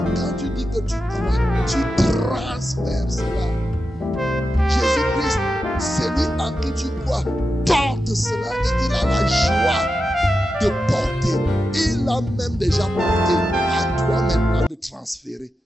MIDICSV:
0, 0, Header, 1, 8, 480
1, 0, Start_track
1, 0, Key_signature, -1, "major"
1, 0, Tempo, 407332
1, 67, Time_signature, 4, 2, 24, 8
1, 17284, End_track
2, 0, Start_track
2, 0, Title_t, "Trumpet section"
2, 0, Program_c, 0, 61
2, 15292, Note_on_c, 0, 81, 124
2, 15294, Note_on_c, 0, 65, 98
2, 15296, Note_on_c, 0, 72, 89
2, 15296, Note_on_c, 0, 76, 101
2, 15879, Note_off_c, 0, 81, 0
2, 15880, Note_off_c, 0, 65, 0
2, 15881, Note_off_c, 0, 72, 0
2, 15881, Note_off_c, 0, 76, 0
2, 15934, Note_on_c, 0, 65, 97
2, 15940, Note_on_c, 0, 76, 89
2, 15942, Note_on_c, 0, 72, 100
2, 15946, Note_on_c, 0, 79, 123
2, 16368, Note_off_c, 0, 65, 0
2, 16372, Note_off_c, 0, 72, 0
2, 16372, Note_off_c, 0, 76, 0
2, 16375, Note_off_c, 0, 79, 0
2, 16421, Note_on_c, 0, 77, 113
2, 16423, Note_on_c, 0, 69, 90
2, 16428, Note_on_c, 0, 76, 81
2, 16429, Note_on_c, 0, 60, 84
2, 17193, Note_off_c, 0, 77, 0
2, 17198, Note_off_c, 0, 60, 0
2, 17199, Note_off_c, 0, 69, 0
2, 17202, Note_off_c, 0, 76, 0
2, 17208, Note_on_c, 0, 77, 100
2, 17212, Note_on_c, 0, 60, 76
2, 17214, Note_on_c, 0, 69, 83
2, 17216, Note_on_c, 0, 64, 88
2, 17284, Note_off_c, 0, 60, 0
2, 17284, Note_off_c, 0, 64, 0
2, 17284, Note_off_c, 0, 69, 0
2, 17284, Note_off_c, 0, 77, 0
2, 17284, End_track
3, 0, Start_track
3, 0, Title_t, "Trumpet"
3, 0, Program_c, 1, 56
3, 1071, Note_on_c, 1, 64, 67
3, 1190, Note_on_c, 1, 65, 71
3, 1208, Note_off_c, 1, 64, 0
3, 1286, Note_on_c, 1, 67, 79
3, 1303, Note_off_c, 1, 65, 0
3, 1429, Note_on_c, 1, 68, 77
3, 1447, Note_off_c, 1, 67, 0
3, 1547, Note_on_c, 1, 69, 81
3, 1564, Note_off_c, 1, 68, 0
3, 1612, Note_on_c, 1, 70, 93
3, 1629, Note_off_c, 1, 69, 0
3, 1704, Note_on_c, 1, 69, 75
3, 1722, Note_off_c, 1, 70, 0
3, 1763, Note_on_c, 1, 67, 85
3, 1781, Note_off_c, 1, 69, 0
3, 1906, Note_on_c, 1, 65, 74
3, 1924, Note_off_c, 1, 67, 0
3, 1989, Note_off_c, 1, 65, 0
3, 2026, Note_on_c, 1, 64, 78
3, 2922, Note_off_c, 1, 64, 0
3, 4907, Note_on_c, 1, 72, 81
3, 5184, Note_off_c, 1, 72, 0
3, 5202, Note_on_c, 1, 64, 49
3, 5388, Note_on_c, 1, 67, 95
3, 5390, Note_off_c, 1, 64, 0
3, 5675, Note_off_c, 1, 67, 0
3, 5682, Note_on_c, 1, 72, 120
3, 5857, Note_on_c, 1, 70, 95
3, 5875, Note_off_c, 1, 72, 0
3, 6144, Note_off_c, 1, 70, 0
3, 6151, Note_on_c, 1, 69, 104
3, 6337, Note_on_c, 1, 67, 92
3, 6354, Note_off_c, 1, 69, 0
3, 6639, Note_off_c, 1, 67, 0
3, 6647, Note_on_c, 1, 65, 80
3, 6836, Note_on_c, 1, 63, 86
3, 6854, Note_off_c, 1, 65, 0
3, 7774, Note_off_c, 1, 63, 0
3, 9717, Note_on_c, 1, 70, 82
3, 9989, Note_off_c, 1, 70, 0
3, 10017, Note_on_c, 1, 71, 94
3, 10194, Note_on_c, 1, 72, 96
3, 10212, Note_off_c, 1, 71, 0
3, 10476, Note_off_c, 1, 72, 0
3, 10484, Note_on_c, 1, 74, 80
3, 10660, Note_on_c, 1, 76, 92
3, 10678, Note_off_c, 1, 74, 0
3, 10962, Note_off_c, 1, 76, 0
3, 10970, Note_on_c, 1, 77, 95
3, 11169, Note_on_c, 1, 79, 99
3, 11187, Note_off_c, 1, 77, 0
3, 11465, Note_on_c, 1, 76, 96
3, 11482, Note_off_c, 1, 79, 0
3, 11646, Note_on_c, 1, 77, 90
3, 11663, Note_off_c, 1, 76, 0
3, 11796, Note_on_c, 1, 79, 92
3, 11814, Note_off_c, 1, 77, 0
3, 11952, Note_on_c, 1, 77, 106
3, 11969, Note_off_c, 1, 79, 0
3, 12121, Note_on_c, 1, 76, 91
3, 12138, Note_off_c, 1, 77, 0
3, 12412, Note_off_c, 1, 76, 0
3, 12425, Note_on_c, 1, 74, 78
3, 12613, Note_on_c, 1, 72, 86
3, 12631, Note_off_c, 1, 74, 0
3, 13378, Note_off_c, 1, 72, 0
3, 17284, End_track
4, 0, Start_track
4, 0, Title_t, "Saxophone section"
4, 0, Program_c, 2, 65
4, 67, Note_on_c, 2, 53, 76
4, 69, Note_on_c, 2, 69, 84
4, 73, Note_on_c, 2, 60, 83
4, 76, Note_on_c, 2, 64, 83
4, 800, Note_off_c, 2, 53, 0
4, 801, Note_off_c, 2, 69, 0
4, 804, Note_off_c, 2, 60, 0
4, 805, Note_off_c, 2, 64, 0
4, 1831, Note_on_c, 2, 59, 86
4, 1833, Note_on_c, 2, 62, 80
4, 1837, Note_on_c, 2, 53, 89
4, 1838, Note_on_c, 2, 69, 92
4, 2441, Note_off_c, 2, 59, 0
4, 2442, Note_off_c, 2, 62, 0
4, 2444, Note_off_c, 2, 53, 0
4, 2444, Note_off_c, 2, 69, 0
4, 3750, Note_on_c, 2, 69, 98
4, 3751, Note_on_c, 2, 60, 75
4, 3754, Note_on_c, 2, 55, 93
4, 3757, Note_on_c, 2, 64, 88
4, 4360, Note_off_c, 2, 69, 0
4, 4361, Note_off_c, 2, 60, 0
4, 4362, Note_off_c, 2, 55, 0
4, 4364, Note_off_c, 2, 64, 0
4, 5662, Note_on_c, 2, 60, 93
4, 5665, Note_on_c, 2, 70, 108
4, 5666, Note_on_c, 2, 55, 107
4, 5670, Note_on_c, 2, 63, 94
4, 6276, Note_off_c, 2, 60, 0
4, 6278, Note_off_c, 2, 55, 0
4, 6278, Note_off_c, 2, 70, 0
4, 6280, Note_off_c, 2, 63, 0
4, 7256, Note_on_c, 2, 60, 85
4, 7259, Note_on_c, 2, 63, 86
4, 7263, Note_on_c, 2, 53, 95
4, 7263, Note_on_c, 2, 69, 94
4, 7724, Note_off_c, 2, 53, 0
4, 7729, Note_off_c, 2, 69, 0
4, 7738, Note_on_c, 2, 53, 82
4, 7741, Note_on_c, 2, 58, 89
4, 7743, Note_on_c, 2, 62, 81
4, 7743, Note_on_c, 2, 69, 107
4, 7744, Note_off_c, 2, 60, 0
4, 7745, Note_off_c, 2, 63, 0
4, 8477, Note_off_c, 2, 53, 0
4, 8479, Note_off_c, 2, 58, 0
4, 8480, Note_off_c, 2, 62, 0
4, 8480, Note_off_c, 2, 69, 0
4, 11105, Note_on_c, 2, 64, 83
4, 11108, Note_on_c, 2, 72, 91
4, 11111, Note_on_c, 2, 58, 92
4, 11589, Note_off_c, 2, 64, 0
4, 11590, Note_off_c, 2, 72, 0
4, 11592, Note_off_c, 2, 58, 0
4, 13025, Note_on_c, 2, 72, 100
4, 13027, Note_on_c, 2, 65, 83
4, 13502, Note_off_c, 2, 65, 0
4, 13509, Note_off_c, 2, 72, 0
4, 13514, Note_on_c, 2, 70, 85
4, 13516, Note_on_c, 2, 65, 79
4, 13519, Note_on_c, 2, 62, 77
4, 13520, Note_on_c, 2, 55, 90
4, 13726, Note_off_c, 2, 70, 0
4, 13727, Note_off_c, 2, 65, 0
4, 13729, Note_off_c, 2, 62, 0
4, 13730, Note_off_c, 2, 55, 0
4, 14967, Note_on_c, 2, 60, 84
4, 14969, Note_on_c, 2, 68, 100
4, 15438, Note_off_c, 2, 60, 0
4, 15439, Note_off_c, 2, 68, 0
4, 17284, End_track
5, 0, Start_track
5, 0, Title_t, "Grand piano"
5, 0, Program_c, 3, 0
5, 53, Note_on_c, 3, 53, 53
5, 58, Note_on_c, 3, 55, 54
5, 58, Note_on_c, 3, 57, 51
5, 70, Note_on_c, 3, 60, 49
5, 80, Note_on_c, 3, 64, 57
5, 344, Note_off_c, 3, 53, 0
5, 347, Note_off_c, 3, 55, 0
5, 347, Note_off_c, 3, 57, 0
5, 353, Note_off_c, 3, 60, 0
5, 358, Note_off_c, 3, 64, 0
5, 1336, Note_on_c, 3, 53, 55
5, 1339, Note_on_c, 3, 55, 50
5, 1349, Note_on_c, 3, 60, 57
5, 1351, Note_on_c, 3, 57, 54
5, 1356, Note_on_c, 3, 64, 54
5, 1489, Note_off_c, 3, 53, 0
5, 1490, Note_off_c, 3, 55, 0
5, 1496, Note_off_c, 3, 57, 0
5, 1496, Note_off_c, 3, 60, 0
5, 1499, Note_off_c, 3, 64, 0
5, 2307, Note_on_c, 3, 53, 63
5, 2311, Note_on_c, 3, 57, 54
5, 2319, Note_on_c, 3, 59, 59
5, 2323, Note_on_c, 3, 62, 63
5, 2327, Note_on_c, 3, 65, 66
5, 2455, Note_off_c, 3, 53, 0
5, 2457, Note_off_c, 3, 57, 0
5, 2461, Note_off_c, 3, 59, 0
5, 2463, Note_off_c, 3, 62, 0
5, 2465, Note_off_c, 3, 65, 0
5, 3265, Note_on_c, 3, 52, 66
5, 3272, Note_on_c, 3, 56, 63
5, 3277, Note_on_c, 3, 62, 55
5, 3282, Note_on_c, 3, 60, 57
5, 3291, Note_on_c, 3, 67, 63
5, 3414, Note_off_c, 3, 52, 0
5, 3418, Note_off_c, 3, 56, 0
5, 3420, Note_off_c, 3, 62, 0
5, 3423, Note_off_c, 3, 60, 0
5, 3427, Note_off_c, 3, 67, 0
5, 4715, Note_on_c, 3, 55, 65
5, 4722, Note_on_c, 3, 57, 63
5, 4730, Note_on_c, 3, 60, 60
5, 4731, Note_on_c, 3, 64, 58
5, 4736, Note_on_c, 3, 67, 74
5, 5323, Note_off_c, 3, 55, 0
5, 5326, Note_off_c, 3, 57, 0
5, 5330, Note_off_c, 3, 60, 0
5, 5331, Note_off_c, 3, 64, 0
5, 5333, Note_off_c, 3, 67, 0
5, 6618, Note_on_c, 3, 57, 68
5, 6629, Note_on_c, 3, 60, 59
5, 6634, Note_on_c, 3, 63, 56
5, 6640, Note_on_c, 3, 65, 63
5, 6648, Note_on_c, 3, 67, 76
5, 6771, Note_off_c, 3, 57, 0
5, 6776, Note_off_c, 3, 60, 0
5, 6779, Note_off_c, 3, 63, 0
5, 6782, Note_off_c, 3, 65, 0
5, 6786, Note_off_c, 3, 67, 0
5, 8537, Note_on_c, 3, 58, 64
5, 8544, Note_on_c, 3, 60, 63
5, 8554, Note_on_c, 3, 62, 60
5, 8558, Note_on_c, 3, 65, 65
5, 8562, Note_on_c, 3, 69, 74
5, 9154, Note_off_c, 3, 58, 0
5, 9158, Note_off_c, 3, 60, 0
5, 9163, Note_off_c, 3, 62, 0
5, 9165, Note_off_c, 3, 65, 0
5, 9167, Note_off_c, 3, 69, 0
5, 10619, Note_on_c, 3, 55, 68
5, 10626, Note_on_c, 3, 60, 59
5, 10630, Note_on_c, 3, 61, 58
5, 10636, Note_on_c, 3, 64, 60
5, 10642, Note_on_c, 3, 70, 69
5, 11358, Note_off_c, 3, 55, 0
5, 11362, Note_off_c, 3, 60, 0
5, 11364, Note_off_c, 3, 61, 0
5, 11367, Note_off_c, 3, 64, 0
5, 11370, Note_off_c, 3, 70, 0
5, 13337, Note_on_c, 3, 55, 66
5, 13347, Note_on_c, 3, 58, 62
5, 13355, Note_on_c, 3, 65, 54
5, 13356, Note_on_c, 3, 62, 61
5, 13360, Note_on_c, 3, 69, 76
5, 13954, Note_off_c, 3, 55, 0
5, 13959, Note_off_c, 3, 58, 0
5, 13963, Note_off_c, 3, 65, 0
5, 13964, Note_off_c, 3, 62, 0
5, 13966, Note_off_c, 3, 69, 0
5, 15261, Note_on_c, 3, 55, 70
5, 15272, Note_on_c, 3, 60, 71
5, 15276, Note_on_c, 3, 76, 63
5, 15285, Note_on_c, 3, 65, 68
5, 15289, Note_on_c, 3, 69, 73
5, 15874, Note_off_c, 3, 55, 0
5, 15880, Note_off_c, 3, 60, 0
5, 15882, Note_off_c, 3, 76, 0
5, 15886, Note_off_c, 3, 65, 0
5, 15888, Note_off_c, 3, 69, 0
5, 17183, Note_on_c, 3, 57, 64
5, 17190, Note_on_c, 3, 59, 57
5, 17197, Note_on_c, 3, 62, 68
5, 17202, Note_on_c, 3, 65, 68
5, 17208, Note_on_c, 3, 69, 77
5, 17284, Note_off_c, 3, 57, 0
5, 17284, Note_off_c, 3, 59, 0
5, 17284, Note_off_c, 3, 62, 0
5, 17284, Note_off_c, 3, 65, 0
5, 17284, Note_off_c, 3, 69, 0
5, 17284, End_track
6, 0, Start_track
6, 0, Title_t, "Trombone section"
6, 0, Program_c, 4, 61
6, 15264, Note_on_c, 4, 48, 92
6, 15265, Note_on_c, 4, 57, 94
6, 15270, Note_on_c, 4, 51, 99
6, 15864, Note_off_c, 4, 48, 0
6, 15864, Note_off_c, 4, 57, 0
6, 15867, Note_off_c, 4, 51, 0
6, 15902, Note_on_c, 4, 67, 74
6, 15904, Note_on_c, 4, 60, 76
6, 15914, Note_on_c, 4, 65, 77
6, 16351, Note_off_c, 4, 67, 0
6, 16353, Note_off_c, 4, 60, 0
6, 16358, Note_off_c, 4, 65, 0
6, 16405, Note_on_c, 4, 65, 84
6, 16411, Note_on_c, 4, 57, 93
6, 16416, Note_on_c, 4, 60, 85
6, 17191, Note_off_c, 4, 57, 0
6, 17191, Note_off_c, 4, 65, 0
6, 17196, Note_off_c, 4, 60, 0
6, 17205, Note_on_c, 4, 57, 78
6, 17214, Note_on_c, 4, 60, 78
6, 17214, Note_on_c, 4, 65, 73
6, 17284, Note_off_c, 4, 57, 0
6, 17284, Note_off_c, 4, 60, 0
6, 17284, Note_off_c, 4, 65, 0
6, 17284, End_track
7, 0, Start_track
7, 0, Title_t, "Upright bass"
7, 0, Program_c, 5, 32
7, 47, Note_on_c, 5, 29, 81
7, 350, Note_off_c, 5, 29, 0
7, 527, Note_on_c, 5, 31, 94
7, 1003, Note_off_c, 5, 31, 0
7, 1014, Note_on_c, 5, 33, 86
7, 1487, Note_off_c, 5, 33, 0
7, 1496, Note_on_c, 5, 34, 95
7, 1965, Note_off_c, 5, 34, 0
7, 1972, Note_on_c, 5, 35, 84
7, 2447, Note_off_c, 5, 35, 0
7, 2462, Note_on_c, 5, 33, 88
7, 2618, Note_on_c, 5, 29, 60
7, 2635, Note_off_c, 5, 33, 0
7, 2771, Note_off_c, 5, 29, 0
7, 2778, Note_on_c, 5, 26, 62
7, 2933, Note_off_c, 5, 26, 0
7, 2949, Note_on_c, 5, 36, 80
7, 3416, Note_off_c, 5, 36, 0
7, 3427, Note_on_c, 5, 34, 91
7, 3895, Note_off_c, 5, 34, 0
7, 3906, Note_on_c, 5, 33, 88
7, 4375, Note_off_c, 5, 33, 0
7, 4395, Note_on_c, 5, 40, 94
7, 4859, Note_off_c, 5, 40, 0
7, 4870, Note_on_c, 5, 36, 92
7, 5337, Note_off_c, 5, 36, 0
7, 5350, Note_on_c, 5, 38, 96
7, 5644, Note_off_c, 5, 38, 0
7, 5825, Note_on_c, 5, 36, 81
7, 5981, Note_off_c, 5, 36, 0
7, 5981, Note_on_c, 5, 34, 57
7, 6134, Note_off_c, 5, 34, 0
7, 6141, Note_on_c, 5, 31, 70
7, 6288, Note_off_c, 5, 31, 0
7, 6295, Note_on_c, 5, 43, 90
7, 6596, Note_off_c, 5, 43, 0
7, 6778, Note_on_c, 5, 41, 86
7, 7250, Note_off_c, 5, 41, 0
7, 7260, Note_on_c, 5, 39, 89
7, 7732, Note_off_c, 5, 39, 0
7, 7737, Note_on_c, 5, 38, 74
7, 8210, Note_off_c, 5, 38, 0
7, 8216, Note_on_c, 5, 36, 90
7, 8516, Note_off_c, 5, 36, 0
7, 8699, Note_on_c, 5, 34, 86
7, 9171, Note_off_c, 5, 34, 0
7, 9179, Note_on_c, 5, 33, 94
7, 9644, Note_off_c, 5, 33, 0
7, 9651, Note_on_c, 5, 31, 81
7, 10127, Note_off_c, 5, 31, 0
7, 10134, Note_on_c, 5, 34, 95
7, 10609, Note_off_c, 5, 34, 0
7, 10622, Note_on_c, 5, 36, 93
7, 11093, Note_off_c, 5, 36, 0
7, 11100, Note_on_c, 5, 40, 97
7, 11566, Note_off_c, 5, 40, 0
7, 11573, Note_on_c, 5, 41, 78
7, 11876, Note_off_c, 5, 41, 0
7, 12056, Note_on_c, 5, 43, 93
7, 12357, Note_off_c, 5, 43, 0
7, 12526, Note_on_c, 5, 45, 93
7, 13005, Note_off_c, 5, 45, 0
7, 13015, Note_on_c, 5, 48, 89
7, 13489, Note_off_c, 5, 48, 0
7, 13496, Note_on_c, 5, 43, 79
7, 13966, Note_off_c, 5, 43, 0
7, 13973, Note_on_c, 5, 46, 91
7, 14448, Note_off_c, 5, 46, 0
7, 14457, Note_on_c, 5, 44, 95
7, 14613, Note_off_c, 5, 44, 0
7, 14613, Note_on_c, 5, 40, 65
7, 14768, Note_off_c, 5, 40, 0
7, 14775, Note_on_c, 5, 36, 77
7, 14931, Note_off_c, 5, 36, 0
7, 14938, Note_on_c, 5, 42, 86
7, 15409, Note_off_c, 5, 42, 0
7, 15420, Note_on_c, 5, 41, 93
7, 15890, Note_off_c, 5, 41, 0
7, 15905, Note_on_c, 5, 40, 100
7, 16367, Note_off_c, 5, 40, 0
7, 16374, Note_on_c, 5, 36, 92
7, 16846, Note_off_c, 5, 36, 0
7, 16857, Note_on_c, 5, 33, 110
7, 17284, Note_off_c, 5, 33, 0
7, 17284, End_track
8, 0, Start_track
8, 0, Title_t, "Muted upright bass strokes"
8, 376, Note_on_c, 9, 29, 39
8, 494, Note_off_c, 9, 29, 0
8, 5663, Note_on_c, 9, 29, 39
8, 5781, Note_off_c, 9, 29, 0
8, 6616, Note_on_c, 9, 29, 36
8, 6734, Note_off_c, 9, 29, 0
8, 8533, Note_on_c, 9, 29, 38
8, 8651, Note_off_c, 9, 29, 0
8, 11897, Note_on_c, 9, 29, 44
8, 12015, Note_off_c, 9, 29, 0
8, 12366, Note_on_c, 9, 29, 36
8, 12484, Note_off_c, 9, 29, 0
8, 17284, End_track
0, 0, End_of_file